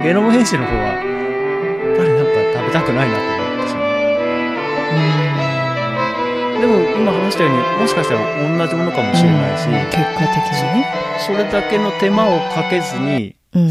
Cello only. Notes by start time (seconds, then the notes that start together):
Already playing: B2
0.22 E3
0.61 D3
0.81 C3
1.01 B2
1.21 C3
1.40 D3
1.61 E3
1.80 C3
2.20 E3
2.60 D3
2.99 C3
3.39 B2
3.78 A2
4.18 B2
4.57 D3
4.97 E3
5.37 G#2
5.76 A2
6.16 B2
6.56 C3
6.96 D3
7.35 E3
7.75 D3
8.15 E3
8.54 C3
8.94 B2
9.34 D3
9.74 E3
10.14 F#3
10.53 E3
10.93 D3
11.33 D#3
11.73 E3
12.13 F#3
12.93 G3